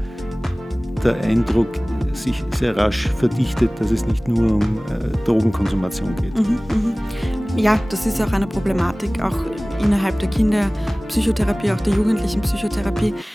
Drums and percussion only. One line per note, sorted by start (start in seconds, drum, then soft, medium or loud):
0.05 closed hi-hat soft
0.18 closed hi-hat loud
0.18 high tom medium
0.18 cabasa medium
0.31 closed hi-hat medium
0.31 cabasa soft
0.44 kick loud
0.44 clap loud
0.44 closed hi-hat medium
0.44 cabasa soft
0.57 closed hi-hat soft
0.57 cabasa soft
0.71 closed hi-hat medium
0.71 cabasa medium
0.84 closed hi-hat medium
0.84 cabasa soft
0.97 kick loud
0.97 closed hi-hat soft
0.97 cabasa soft
1.10 closed hi-hat soft
1.10 high tom medium
1.10 cabasa soft
1.23 closed hi-hat medium
1.23 high tom medium
1.23 cabasa medium
1.36 closed hi-hat soft
1.36 cabasa soft
1.49 kick loud
1.49 clap loud
1.49 closed hi-hat medium
1.49 cabasa soft
1.62 closed hi-hat soft
1.75 closed hi-hat medium
1.75 cabasa medium
1.88 closed hi-hat medium
1.88 high tom medium
1.88 cabasa soft
2.01 kick loud
2.01 closed hi-hat soft
2.01 cabasa soft
2.14 closed hi-hat soft
2.14 high tom medium
2.27 closed hi-hat medium
2.27 cabasa medium
2.40 closed hi-hat soft
2.40 cabasa soft
2.53 kick loud
2.53 clap loud
2.53 closed hi-hat soft
2.53 cabasa soft
2.66 closed hi-hat soft
2.66 cabasa soft
2.79 closed hi-hat medium
2.79 cabasa medium
2.92 closed hi-hat soft
2.92 cabasa soft
3.05 kick loud
3.05 closed hi-hat soft
3.05 cabasa soft
3.18 closed hi-hat soft
3.18 high tom medium
3.18 cabasa soft
3.31 closed hi-hat medium
3.31 high tom medium
3.31 cabasa medium
3.44 closed hi-hat soft
3.44 cabasa soft
3.57 kick loud
3.57 clap loud
3.57 closed hi-hat soft
3.57 cabasa soft
3.70 closed hi-hat soft
3.83 closed hi-hat medium
3.83 cabasa medium
3.96 closed hi-hat soft
3.96 high tom medium
3.96 cabasa soft
4.09 kick loud
4.09 closed hi-hat soft
4.09 cabasa soft
4.23 closed hi-hat soft
4.36 closed hi-hat medium
4.36 high tom medium
4.36 cabasa medium
4.49 closed hi-hat soft
4.49 cabasa soft
4.62 kick loud
4.62 clap loud
4.62 closed hi-hat soft
4.62 cabasa soft
4.75 closed hi-hat soft
4.75 cabasa soft
4.88 closed hi-hat medium
4.88 cabasa medium
5.01 closed hi-hat medium
5.01 cabasa soft
5.14 kick loud
5.14 closed hi-hat soft
5.14 cabasa soft
5.27 closed hi-hat soft
5.27 high tom medium
5.27 cabasa soft
5.40 closed hi-hat medium
5.40 high tom medium
5.40 cabasa medium
5.53 closed hi-hat soft
5.53 cabasa soft
5.66 kick loud
5.66 clap loud
5.66 closed hi-hat soft
5.66 cabasa soft
5.79 closed hi-hat soft
5.92 closed hi-hat medium
5.92 cabasa medium
6.05 closed hi-hat soft
6.05 high tom medium
6.05 cabasa soft
6.18 kick loud
6.18 closed hi-hat soft
6.18 cabasa soft
6.31 closed hi-hat soft
6.31 high tom medium
6.44 closed hi-hat medium
6.44 cabasa medium
6.57 closed hi-hat soft
6.57 cabasa soft
6.70 kick loud
6.70 clap loud
6.70 closed hi-hat soft
6.70 cabasa soft
6.83 closed hi-hat soft
6.83 cabasa soft
6.97 closed hi-hat medium
6.97 cabasa medium
7.10 closed hi-hat soft
7.10 cabasa soft
7.23 kick loud
7.23 closed hi-hat soft
7.23 cabasa soft
7.36 closed hi-hat soft
7.36 high tom medium
7.36 cabasa soft
7.49 open hi-hat loud
7.49 high tom medium
7.49 cabasa medium
7.62 closed hi-hat soft
7.62 cabasa soft
7.75 kick loud
7.75 clap loud
7.75 closed hi-hat soft
7.75 cabasa soft
7.88 closed hi-hat soft
8.01 open hi-hat loud
8.01 cabasa medium
8.14 closed hi-hat soft
8.14 high tom medium
8.14 cabasa soft
8.27 kick loud
8.27 closed hi-hat soft
8.27 cabasa soft
8.40 closed hi-hat soft
8.53 open hi-hat loud
8.53 high tom medium
8.53 cabasa medium
8.66 closed hi-hat soft
8.66 cabasa soft
8.79 kick loud
8.79 clap loud
8.79 open hi-hat medium
8.79 cabasa soft
8.92 closed hi-hat soft
8.92 cabasa soft
9.05 open hi-hat loud
9.05 cabasa medium
9.18 closed hi-hat soft
9.18 cabasa soft
9.31 kick loud
9.31 closed hi-hat medium
9.31 cabasa soft
9.45 closed hi-hat soft
9.45 high tom medium
9.45 cabasa soft
9.58 open hi-hat loud
9.58 high tom medium
9.58 cabasa medium
9.70 closed hi-hat soft
9.70 cabasa soft
9.84 kick loud
9.84 clap loud
9.84 closed hi-hat medium
9.84 cabasa soft
9.97 closed hi-hat soft
10.10 open hi-hat loud
10.10 cabasa medium
10.23 closed hi-hat soft
10.23 high tom medium
10.23 cabasa soft
10.36 kick loud
10.36 closed hi-hat soft
10.36 cabasa soft
10.49 closed hi-hat soft
10.49 high tom medium
10.62 open hi-hat loud
10.62 cabasa medium
10.75 closed hi-hat soft
10.75 cabasa soft
10.88 kick loud
10.88 clap loud
10.88 closed hi-hat soft
10.88 cabasa soft
11.01 closed hi-hat soft
11.01 cabasa soft
11.14 open hi-hat loud
11.14 cabasa medium
11.27 closed hi-hat soft
11.27 cabasa soft
11.40 kick loud
11.40 closed hi-hat medium
11.40 cabasa soft
11.53 closed hi-hat soft
11.53 high tom medium
11.53 cabasa soft
11.66 open hi-hat loud
11.66 high tom medium
11.66 cabasa medium
11.79 closed hi-hat medium
11.79 cabasa soft
11.92 kick loud
11.92 clap loud
11.92 closed hi-hat medium
11.92 cabasa soft
12.06 closed hi-hat soft
12.19 open hi-hat loud
12.19 cabasa medium
12.31 closed hi-hat medium
12.31 high tom medium
12.31 cabasa soft
12.44 kick loud
12.44 closed hi-hat soft
12.44 cabasa soft
12.58 closed hi-hat soft
12.71 open hi-hat loud
12.71 high tom medium
12.71 cabasa medium
12.84 closed hi-hat medium
12.84 cabasa soft
12.97 kick loud
12.97 clap loud
12.97 open hi-hat medium
12.97 cabasa soft
13.10 closed hi-hat soft
13.10 cabasa soft